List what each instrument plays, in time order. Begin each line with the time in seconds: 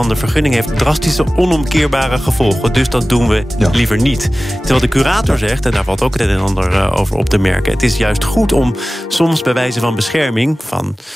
Already playing: analog synth bass G1, ambient pad D3 A3 F4
0.03 analog polysynth D4 F4 A4, open hi-hat, low conga, shaker
0.17 kalimba D5, muted conga, shaker
0.28 analog synth bass G2, kalimba G4, kick, low conga, shaker
0.42 analog polysynth D4 F4 A4, muted conga
0.52 bansuri F5, kalimba F5, open hi-hat, shaker
0.67 analog synth bass D1, bansuri D5, muted conga, high conga, shaker
0.77 kalimba D5, kick, cross-stick, clap, shaker
0.92 analog polysynth D4 F4 G4, kalimba F4, muted conga
1.02 analog synth bass G1, kalimba G4, bansuri F5, open hi-hat, high conga, shaker
1.16 kalimba G4, bansuri F5, shaker
1.27 analog polysynth D4 F4 A4, kalimba G5, bansuri A5, kick, muted conga, shaker
1.41 bansuri A5
1.52 analog synth bass G1, open hi-hat, muted conga, shaker
1.66 analog polysynth D4 F4 A4, kalimba D5, shaker
1.76 kalimba G4, kick, cross-stick, clap, muted conga, shaker
1.91 analog synth bass G1
2.01 analog polysynth D4 F4 A4, kalimba F5, open hi-hat, high conga, low conga, shaker
2.16 muted conga, shaker
2.26 analog synth bass G2, ambient pad D4, kalimba D5, bansuri G5, kick, shaker
2.40 analog polysynth D4 F4 A4, kalimba F4, clap, muted conga
2.51 kalimba G4, bansuri F5, open hi-hat, high conga, shaker
2.65 analog synth bass D1, kalimba G4, muted conga, low conga, shaker
2.76 kalimba G5, kick, cross-stick, clap, shaker
2.90 analog polysynth D4 F4 G4, muted conga
3.01 analog synth bass G1, open hi-hat, high conga, low conga, shaker
3.15 kalimba D5, low conga, shaker
3.25 analog polysynth D4 F4 A4, kalimba G4, kick, muted conga, shaker
3.50 analog synth bass G1, kalimba F5, open hi-hat, muted conga, shaker
3.65 analog polysynth D4 F4 A4, high conga, shaker
3.74 kalimba D5, kick, cross-stick, clap, muted conga, shaker
3.89 analog synth bass G1, kalimba F4
4.00 analog polysynth D4 F4 A4, kalimba G4, open hi-hat, low conga, shaker
4.14 kalimba G4, muted conga, shaker
4.24 analog synth bass G2, kalimba G5, kick, low conga, shaker
4.39 analog polysynth D4 F4 A4, muted conga
4.49 bansuri F5, open hi-hat, shaker
4.64 analog synth bass D1, bansuri D5, kalimba D5, muted conga, high conga, shaker
4.74 kick, cross-stick, clap, shaker
4.88 analog polysynth D4 F4 G4, muted conga
4.98 analog synth bass G1, kalimba F5, bansuri F5, open hi-hat, high conga, shaker
5.13 bansuri F5, shaker
5.24 kick, shaker
5.48 analog synth bass G1, open hi-hat, shaker
5.63 shaker
5.73 kick, cross-stick, clap, shaker
5.88 analog synth bass G1
5.98 open hi-hat, shaker
6.12 shaker
6.23 analog synth bass G1, kick, shaker
6.37 clap
6.48 open hi-hat, shaker
6.62 analog synth bass D2, shaker
6.72 kick, cross-stick, clap, shaker
6.97 analog synth bass G1, open hi-hat, shaker
7.12 shaker
7.22 analog synth bass G1, ambient pad G3 D4 A#4 A5, analog polysynth F4 G4 A#4, kalimba G4, kick